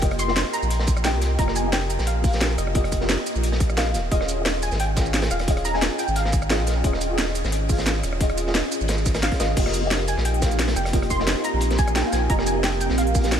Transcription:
Already playing: F1 F4 G4 D#5 F5 G5
0.00 A#3 F4 G4 D#5, kick, closed hi-hat
0.11 cross-stick, closed hi-hat
0.19 C6, closed hi-hat, shaker
0.27 A#3 F4 G4 D#5, snare
0.36 snare, closed hi-hat
0.53 A#5, closed hi-hat, shaker
0.62 A#1, shaker
0.70 closed hi-hat
0.79 snare
0.87 kick, closed hi-hat, shaker
0.97 cross-stick, shaker
1.03 A#3 F4 G4 D#5 G5, snare, closed hi-hat
1.14 C2
1.22 snare, closed hi-hat, shaker
1.37 F1 A#3 F4 G4 D#5 A#5, kick, closed hi-hat
1.48 cross-stick, snare
1.56 G#5, closed hi-hat, shaker
1.62 A#3 F4 G4
1.68 D#5
1.72 G5, snare, closed hi-hat
1.90 closed hi-hat, shaker
1.99 A#1, snare, shaker
2.07 F5, closed hi-hat
2.21 A#3 F4 G4, kick, closed hi-hat, open hi-hat, shaker
2.27 F5
2.33 snare, shaker
2.41 snare, closed hi-hat
2.58 F1 D#5, cross-stick, closed hi-hat, shaker
2.67 cross-stick
2.74 A#3 F4 G4 D#5, kick, closed hi-hat
2.84 cross-stick, closed hi-hat
2.92 kick, closed hi-hat, shaker
3.00 A#3 F4 G4 D#5, snare
3.09 snare, closed hi-hat
3.26 closed hi-hat, shaker
3.35 A#1, shaker
3.43 closed hi-hat
3.52 snare
3.60 kick, closed hi-hat, shaker
3.70 cross-stick, shaker
3.76 A#3 F4 G4 D#5 F5, snare, closed hi-hat
3.94 D#1, snare, closed hi-hat, shaker
4.10 D#1 C#4 F4 G#4 D#5, kick, closed hi-hat
4.21 cross-stick, snare
4.29 closed hi-hat, shaker
4.35 C#4 F4 G#4
4.41 D#5
4.45 snare, closed hi-hat
4.62 G#5, closed hi-hat, shaker
4.72 G#1, snare, shaker
4.80 G5, closed hi-hat
4.94 C#4 F4 G#4, kick, snare, closed hi-hat, shaker
5.00 F5
5.06 shaker
5.13 snare, closed hi-hat
5.22 snare, closed hi-hat
5.31 D#1 F5, cross-stick, closed hi-hat, shaker
5.39 cross-stick, snare, closed hi-hat
5.46 C#4 F4 G#4 D#5, kick, closed hi-hat
5.57 cross-stick, closed hi-hat
5.65 A#5, closed hi-hat, shaker
5.73 C#4 F4 G#4 D#5 G#5, snare
5.82 snare, closed hi-hat
5.99 G5, closed hi-hat, shaker
6.08 G#1, shaker
6.16 F5, closed hi-hat
6.25 snare
6.32 kick, closed hi-hat, shaker
6.42 cross-stick, shaker
6.49 C#4 F4 G#4 D#5, snare, closed hi-hat
6.59 A#1
6.67 snare, closed hi-hat, shaker
6.83 D#1 C#4 F4 G#4 D#5, kick, closed hi-hat
6.93 cross-stick, snare
7.01 closed hi-hat, shaker
7.07 C#4 F4 G#4
7.13 D#5
7.18 snare, closed hi-hat
7.35 closed hi-hat, shaker
7.44 G#1, snare, shaker
7.52 closed hi-hat
7.67 C#4 F4 G#4, kick, closed hi-hat, open hi-hat, shaker
7.72 F5
7.78 snare, shaker
7.86 snare, closed hi-hat
8.04 D#1, cross-stick, closed hi-hat, shaker
8.13 cross-stick
8.19 C#4 F4 G#4 D#5, kick, closed hi-hat
8.29 cross-stick, closed hi-hat
8.38 closed hi-hat, shaker
8.45 C#4 F4 G#4 D#5, snare
8.54 snare, closed hi-hat
8.72 closed hi-hat, shaker
8.81 G#1, shaker
8.88 snare, closed hi-hat
8.98 shaker
9.05 kick, snare, closed hi-hat, shaker
9.14 cross-stick, snare, closed hi-hat, shaker
9.23 F5, snare, closed hi-hat
9.31 C#4 F4 G#4 F5, kick, snare, closed hi-hat
9.40 G#1 D#5, snare, closed hi-hat, shaker
9.55 F1 A#3 C4 D#4 F4 G4 D#5, kick, closed hi-hat, crash
9.66 cross-stick, snare
9.73 closed hi-hat, shaker
9.80 A#3 F4 G4
9.86 D#5
9.91 snare, closed hi-hat
10.08 G#5, closed hi-hat, shaker
10.17 A#1, snare
10.25 G5, closed hi-hat
10.34 closed hi-hat
10.39 A#3 F4 G4, kick, snare, closed hi-hat, shaker
10.45 F5
10.51 closed hi-hat, shaker
10.59 snare, closed hi-hat
10.68 snare, closed hi-hat
10.76 F1 G5, cross-stick, closed hi-hat, shaker
10.85 cross-stick, snare, closed hi-hat
10.92 A#3 F4 G4 D#5, kick, closed hi-hat
11.02 cross-stick, closed hi-hat
11.10 C6, kick, closed hi-hat, shaker
11.18 A#3 F4 G4 D#5, snare
11.27 snare, closed hi-hat
11.44 A#5, closed hi-hat, shaker
11.53 A#1
11.61 closed hi-hat
11.70 snare, closed hi-hat
11.79 G#5, kick, closed hi-hat, shaker
11.88 cross-stick, closed hi-hat, shaker
11.96 G5, snare, closed hi-hat
12.03 A#3 F4 G4 F5
12.13 A#1 G#5, snare, closed hi-hat, shaker
12.28 F1 A#3 F4 G4 D#5 A#5, kick, closed hi-hat
12.39 cross-stick, snare
12.47 G#5, closed hi-hat, shaker
12.53 A#3 F4 G4
12.59 D#5
12.63 G5, snare, closed hi-hat
12.80 G5, closed hi-hat, shaker
12.90 A#1, snare
12.98 F5, closed hi-hat
13.07 closed hi-hat
13.12 A#3 F4 G4, kick, closed hi-hat, open hi-hat, shaker
13.18 F5
13.24 snare, closed hi-hat, shaker
13.32 snare, closed hi-hat

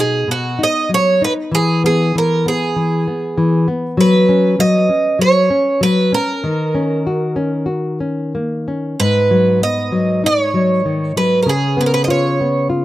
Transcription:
Already playing: B2 D#4
0.00 G#4
0.28 B2 F#4
0.59 D#4
0.63 D#5
0.89 F#3
0.94 C#5
1.22 D#4 B4
1.52 E3 G#4
1.84 B3 G#4
2.15 E3 A#4
2.46 B3 G#4
2.76 E3
3.08 B3
3.38 E3
3.68 B3
3.97 F#3 B4
4.29 C#4
4.59 F#3 D#5
4.89 C#4
5.19 F#3 C#5
5.50 C#4
5.81 F#3 B4
6.12 C#4 A#4
6.44 D#3
6.75 C#4
7.07 F#4
7.36 C#4
7.66 F#4
8.00 C#4
8.35 A#3
8.68 C#4
9.00 G#2 B4
9.31 F#3
9.62 B3 D#5
9.92 F#3
10.24 D#4 C#5
10.54 F#3
10.85 D#3
11.16 F#3 B4
11.43 C#3 A#4
11.49 G#4
11.77 B3 B4
11.86 A#4
11.94 B4
12.04 F4 D#5
12.10 C#5
12.41 B3
12.70 F4

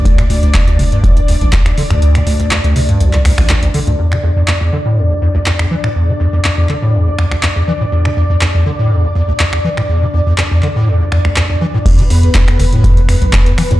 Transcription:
Already playing: D2 D5
0.05 D2, kick, closed hi-hat
0.18 D3, finger snap, closed hi-hat
0.30 D2, open hi-hat
0.43 D2, closed hi-hat
0.54 D2, kick, clap, closed hi-hat
0.67 D2, closed hi-hat
0.79 C3, kick, open hi-hat
0.92 G2, closed hi-hat
1.04 D1 D2, kick, closed hi-hat
1.17 C2, closed hi-hat
1.28 D2, open hi-hat
1.41 A1 C2, closed hi-hat
1.53 D2, kick, clap, closed hi-hat
1.66 D2, finger snap, closed hi-hat
1.78 D3, open hi-hat
1.90 D2 G2, finger snap, closed hi-hat
2.02 D2, closed hi-hat
2.15 D3, finger snap, closed hi-hat
2.27 D2, open hi-hat
2.40 D2, closed hi-hat
2.51 D2, clap, closed hi-hat
2.64 D2, closed hi-hat
2.76 C3, open hi-hat
2.89 G2, closed hi-hat
3.00 C2 D2, closed hi-hat
3.13 C2, clap, closed hi-hat
3.25 D2, finger snap, open hi-hat
3.38 A1 C2, finger snap, open hi-hat
3.49 D2, clap, closed hi-hat
3.63 D2, closed hi-hat
3.74 D3, open hi-hat
3.87 D2 G2, closed hi-hat
3.99 E2 D5
4.12 E3, finger snap
4.23 E2
4.36 E2
4.48 E2, clap
4.61 E2
4.73 D3
4.86 A2
4.97 E2
5.10 D2
5.22 E2
5.35 D2
5.46 E2, clap
5.59 E2, finger snap
5.71 E3
5.84 A2, finger snap
5.96 E2
6.08 E3
6.20 E2
6.33 E2
6.44 E2, clap
6.58 E2
6.69 D3, clap
6.82 A2
6.94 E2
7.07 D2
7.19 E2, finger snap
7.31 D2, finger snap
7.43 E2, clap
7.56 E2
7.68 E3
7.81 A2
7.92 E2
8.05 E3, finger snap
8.17 E2
8.30 E2
8.41 E2, clap
8.54 E2
8.66 D3
8.79 A2
8.91 E2
9.04 D2
9.15 E2
9.28 D2
9.39 E2, clap
9.53 E2, finger snap
9.64 E3
9.77 A2, finger snap
9.89 E2
10.02 E3
10.14 E2
10.27 E2
10.38 E2, clap
10.51 E2
10.62 D3, clap
10.76 A2
10.87 E2
11.00 D2
11.12 E2, finger snap
11.25 D2, finger snap
11.36 E2, clap
11.50 E2
11.61 E3
11.74 A2
11.86 E2 B4, kick, closed hi-hat, crash
11.99 E3, closed hi-hat
12.10 E2, open hi-hat
12.23 E2, closed hi-hat
12.35 E2, kick, clap, closed hi-hat
12.48 E2, finger snap, closed hi-hat
12.59 D3, kick, open hi-hat
12.72 A2, closed hi-hat
12.84 E1 E2, kick, closed hi-hat
12.97 D2, closed hi-hat
13.09 E2, finger snap, open hi-hat
13.22 B1 D2, closed hi-hat
13.33 E2, kick, clap, closed hi-hat
13.46 E2, closed hi-hat
13.58 E3, finger snap, open hi-hat
13.71 E2 A2, closed hi-hat

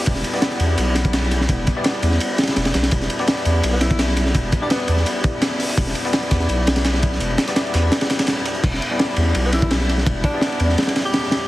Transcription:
Already playing: B3 E4 G4 D5
0.06 E1 G3 B3 D4 E4, kick, closed hi-hat, ride
0.16 snare, closed hi-hat
0.24 closed hi-hat, ride
0.34 B3 E4 G4 D5, snare
0.42 snare, closed hi-hat, ride
0.51 snare, closed hi-hat
0.60 E2, closed hi-hat, ride
0.78 B1, closed hi-hat, ride
0.95 snare, closed hi-hat, ride
1.05 G3 B3 D4 E4, kick, closed hi-hat
1.13 snare, closed hi-hat, ride
1.22 snare
1.31 snare, closed hi-hat, ride
1.41 snare
1.49 E1 G3 B3 D4 E4, kick, closed hi-hat, ride
1.67 kick, closed hi-hat, ride
1.77 B3 E4 G4 D5
1.84 snare, closed hi-hat, ride
1.94 ride
2.03 E2, closed hi-hat, ride
2.11 snare
2.20 closed hi-hat, ride
2.38 G3 B3 D4 E4, snare, closed hi-hat, ride
2.43 snare, ride
2.47 snare, closed hi-hat, ride
2.56 E1, snare, closed hi-hat, ride
2.65 snare, ride
2.74 B1, snare, closed hi-hat, ride
2.83 snare, closed hi-hat, ride
2.91 E1 G3 B3 D4 E4, kick, closed hi-hat, ride
3.01 snare, closed hi-hat
3.10 closed hi-hat, ride
3.19 B3 E4 G4 D5, snare
3.28 snare, closed hi-hat, ride
3.37 snare, closed hi-hat
3.45 E2, closed hi-hat, ride
3.63 B1, closed hi-hat, ride
3.73 B3
3.81 E4, snare, closed hi-hat, ride
3.91 G3 B3 D4 E4, kick, closed hi-hat
3.99 snare, closed hi-hat, ride
4.08 snare
4.17 snare, closed hi-hat, ride
4.26 snare
4.35 E1 G3 B3 D4 E4, kick, closed hi-hat, ride
4.52 kick, closed hi-hat, ride
4.62 B3 D4 E4 G4 D5
4.70 B3, snare, closed hi-hat, ride
4.80 ride
4.88 E2, closed hi-hat, ride
4.97 snare
5.06 closed hi-hat, ride
5.24 kick, closed hi-hat, ride
5.33 G3 B3 D4 E4
5.42 snare, closed hi-hat, ride
5.51 snare
5.59 snare, closed hi-hat, open hi-hat
5.69 snare
5.78 E1 G3 B3 D4 E4, kick, closed hi-hat, ride
5.87 snare, closed hi-hat
5.95 closed hi-hat, ride
6.05 B3 E4 G4 D5, snare
6.13 snare, closed hi-hat, ride
6.23 snare, closed hi-hat
6.31 E2, kick, snare, closed hi-hat, ride
6.40 snare, closed hi-hat
6.49 B1, closed hi-hat, ride
6.67 snare, closed hi-hat, ride
6.76 G3 B3 D4 E4, snare, closed hi-hat, ride
6.85 snare, closed hi-hat, ride
6.94 snare
7.03 kick, closed hi-hat, ride
7.12 snare
7.20 E1 G3 B3 D4 E4, closed hi-hat, ride
7.38 snare, closed hi-hat, ride
7.48 B3 E4 G4 D5, snare, closed hi-hat
7.56 snare, closed hi-hat, ride
7.67 ride
7.74 E2, snare, closed hi-hat, ride
7.92 snare, closed hi-hat, ride
8.01 snare, ride
8.10 snare, closed hi-hat, ride
8.19 G3 B3 D4 E4, snare, closed hi-hat, ride
8.27 snare, closed hi-hat, ride
8.37 snare
8.46 snare, closed hi-hat, ride
8.55 closed hi-hat
8.64 E1 G3 B3 D4 E4, kick, crash, ride
8.74 snare
8.82 ride
8.91 B3 E4 G4 D5
8.99 snare, ride
9.09 snare
9.16 E2, ride
9.35 B1, ride
9.45 B3
9.53 E4, snare, ride
9.62 G3 B3 D4 E4, kick
9.71 snare, ride
9.81 snare
9.89 snare, ride
9.98 snare
10.06 E1 G3 B3 D4 E4, kick, ride
10.24 D4, kick, ride
10.34 B3 E4 G4 D5
10.41 snare, ride
10.52 ride
10.60 E2, ride
10.69 snare
10.78 snare, ride
10.82 snare, ride
10.87 snare, ride
10.96 snare, ride
11.05 G3 B3 D4 E4 G4
11.14 snare, ride
11.23 snare
11.31 snare, ride

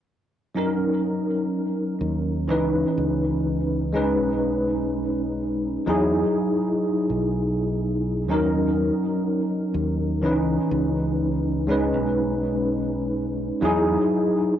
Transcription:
0.54 F#3 C#4 D#4 A#4
2.01 D#2
2.48 C#2 E3 C#4 D#4 B4
2.98 C#2
3.93 G#3 C#4 D#4 B4
4.20 B1
5.86 E2 F#3 D#4 E4 G#4
7.10 B1
8.29 D#2 F#3 C#4 D#4 A#4
9.75 D#2
10.22 C#2 E3 C#4 D#4 B4
10.71 C#2
11.67 G#3 C#4 D#4 B4
11.94 B1
13.61 E2 F#3 D#4 E4 G#4

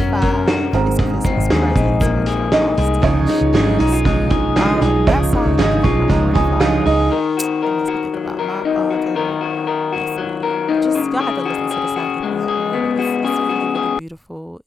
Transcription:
Already playing: F#2 F#3 C#4 F#4 A#4
0.22 A#4, kick, closed hi-hat
0.48 F#4, snare, closed hi-hat
0.73 G#1 G#2 C4 G#4 A#4, closed hi-hat
0.99 G#2, kick, closed hi-hat
1.25 C4, kick, closed hi-hat
1.37 G#1
1.50 D#2 G#4, snare, closed hi-hat
1.76 A#1 D#4, kick, closed hi-hat
2.01 A#3, kick, closed hi-hat
2.26 G#4, closed hi-hat
2.52 D#4 D#5, snare, closed hi-hat
2.77 C2 G#4, closed hi-hat
3.02 C#2 C#3 F3 G#3 D#4 F4 C#5, kick, closed hi-hat
3.27 F3 G#3 D#4, closed hi-hat
3.41 C#2
3.53 G#1 C#3 F3 G#3 D#4 G#4, snare, closed hi-hat
3.78 B1 F3 G#3 D#4, closed hi-hat
3.92 F4
4.04 C#3 F3 G#3 D#4, kick, closed hi-hat
4.29 F3 G#3 D#4 G#4, kick, closed hi-hat
4.56 C#3 F3 G#3 D#4 F4, snare, closed hi-hat
4.81 B1 F3 G#3 D#4 G#4, closed hi-hat
5.07 C#2 C#3 F3 G#3 D#4 F4 C#5, kick, closed hi-hat
5.32 F3 G#3 D#4, kick, closed hi-hat
5.46 C#2
5.58 G#1 C#3 F3 G#3 D#4 G#4, snare, closed hi-hat
5.83 B1 F3 G#3 D#4 F4 C#6, kick, closed hi-hat
6.08 C#2 C#3 F3 G#3 D#4 A#5, kick, closed hi-hat
6.34 C#2 F3 G#3 D#4 G#4 G#5, kick, closed hi-hat
6.60 C#3 F3 G#3 D#4 F4 F5, snare, closed hi-hat
6.85 C#2 F3 G#3 D#4 G#4 D#5, open hi-hat
7.11 D#3 A#4
7.37 F#4
7.62 A#4
7.88 F#4
8.14 F#3
8.39 A#4
8.65 D#4
8.90 F#4
9.15 D#3 A#4
9.41 F#4
9.67 A#4
9.92 F#4
10.18 F#3
10.43 A#4
10.69 D#4
10.95 C#3
11.20 C#3 G#4
11.46 F#4
11.71 G#4
11.96 F#4
12.23 G#3
12.48 G#4
12.73 B3
12.99 F#4
13.24 C#3 G#4
13.49 F#4
13.75 G#4

